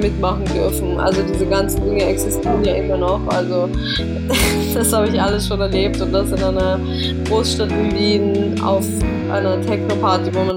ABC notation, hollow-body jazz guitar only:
X:1
M:4/4
L:1/8
Q:"Swing" 1/4=91
K:Alyd
V:1 name="Hollow-body jazz guitar"
[E,B,=D]2 z [E,D]3 z [F,A,D] | z4 z [E,B,=DG] z [F,B,]- | [F,B,]2 z4 z [F,EG]- | [F,EG]2 z [=F,B,D] z3 [E,B,=D] |]